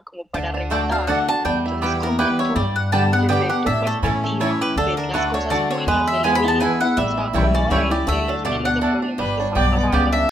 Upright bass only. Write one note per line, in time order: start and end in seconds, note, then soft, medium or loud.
0.34 1.12 D2 medium
1.45 2.23 E2 medium
2.56 3.34 G2 medium
3.66 3.92 A2 medium
4.03 4.55 A2 medium
4.76 5.54 D2 medium
5.87 6.65 E2 medium
6.97 7.23 A1 medium
7.34 7.66 B1 medium
7.70 8.02 C#2 medium
8.07 8.86 D2 medium
9.18 9.45 G1 medium
9.55 9.87 B1 medium
9.92 10.23 C#2 medium